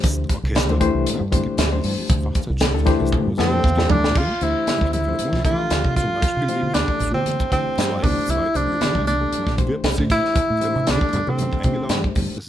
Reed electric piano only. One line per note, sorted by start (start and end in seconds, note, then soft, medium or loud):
0.00 0.34 E3 medium
0.00 0.34 A3 medium
0.00 0.34 D4 medium
0.00 0.34 G4 medium
0.00 0.34 C5 medium
0.56 0.62 G4 soft
0.56 0.62 C5 soft
0.68 0.78 E3 medium
0.68 0.78 A3 medium
0.68 0.78 D4 medium
0.68 0.78 G4 medium
0.68 0.78 C5 medium
0.80 1.21 E3 loud
0.80 1.21 A3 loud
0.80 1.21 D4 medium
0.80 1.21 G4 medium
0.80 1.22 C5 loud
1.31 1.62 E3 loud
1.31 1.62 A3 medium
1.31 1.62 D4 medium
1.31 1.62 G4 medium
1.31 1.62 C5 loud
1.72 2.41 E3 medium
1.72 2.41 A3 medium
1.72 2.41 D4 medium
1.72 2.41 G4 medium
1.72 2.41 C5 medium
2.61 2.68 G4 soft
2.61 2.68 D5 soft
2.74 2.84 E3 medium
2.74 2.84 A3 medium
2.74 2.84 D4 medium
2.74 2.84 G4 medium
2.74 2.84 A4 medium
2.86 3.27 E3 loud
2.86 3.27 A3 loud
2.86 3.27 D4 loud
2.86 3.27 G4 medium
2.86 3.27 C5 loud
3.38 3.68 E3 loud
3.38 3.68 A3 medium
3.38 3.68 D4 medium
3.38 3.68 G4 medium
3.38 3.69 A4 loud
3.38 3.62 A5 medium
3.64 3.88 F5 medium
3.77 4.16 E3 medium
3.77 4.15 A3 medium
3.77 4.16 D4 medium
3.77 4.16 G4 medium
3.77 4.16 A4 medium
3.90 4.14 D5 medium
4.42 4.72 E3 medium
4.42 4.72 A3 medium
4.42 4.72 D4 medium
4.42 4.72 G4 medium
4.42 4.72 C5 medium
4.82 5.01 E3 medium
4.82 5.01 A3 medium
4.82 5.01 D4 medium
4.82 5.01 G4 medium
4.82 5.02 C5 medium
5.08 5.37 E3 medium
5.08 5.37 A3 medium
5.08 5.37 D4 medium
5.08 5.37 G4 medium
5.08 5.37 C5 medium
5.45 6.25 F3 medium
5.45 6.25 A3 medium
5.45 6.25 D4 medium
5.45 6.25 G4 medium
5.45 6.25 A4 medium
6.49 6.79 E3 medium
6.49 6.79 A3 medium
6.49 6.79 D4 medium
6.49 6.79 G4 medium
6.49 6.79 C5 medium
6.88 7.08 E3 medium
6.88 7.08 A3 medium
6.88 7.08 D4 medium
6.88 7.08 G4 medium
6.88 7.08 A4 medium
7.14 7.44 E3 medium
7.14 7.44 A3 medium
7.14 7.44 D4 medium
7.14 7.44 G4 medium
7.14 7.44 C5 medium
7.52 8.03 E3 medium
7.52 8.03 A3 medium
7.52 8.03 D4 medium
7.52 8.03 G4 medium
7.52 8.04 D5 medium
8.04 8.46 E3 medium
8.04 8.46 A3 medium
8.04 8.46 D4 medium
8.04 8.46 G4 medium
8.04 8.46 C5 medium
8.55 8.85 E3 medium
8.55 8.85 A3 medium
8.55 8.85 D4 medium
8.55 8.85 G4 medium
8.55 8.85 C5 medium
8.95 9.14 E3 medium
8.95 9.14 A3 medium
8.95 9.14 D4 medium
8.95 9.15 G4 medium
8.95 9.14 D5 medium
9.20 9.50 E3 medium
9.20 9.50 A3 medium
9.20 9.50 D4 medium
9.20 9.50 G4 medium
9.20 9.50 A4 medium
9.58 10.38 E3 medium
9.58 10.38 A3 medium
9.58 10.38 D4 medium
9.58 10.38 G4 medium
9.58 10.38 C5 medium
10.61 10.91 E3 medium
10.61 10.92 A3 medium
10.61 10.92 D4 medium
10.61 10.92 G4 medium
10.61 10.92 C5 medium
11.01 11.21 E3 medium
11.01 11.21 A3 medium
11.01 11.21 D4 medium
11.01 11.21 G4 medium
11.01 11.21 A4 medium
11.27 11.57 E3 medium
11.27 11.57 A3 medium
11.27 11.57 D4 medium
11.27 11.57 G4 medium
11.27 11.57 A4 medium
11.65 12.38 E3 medium
11.65 12.38 A3 medium
11.65 12.38 D4 medium
11.65 12.38 G4 medium
11.65 12.38 C5 medium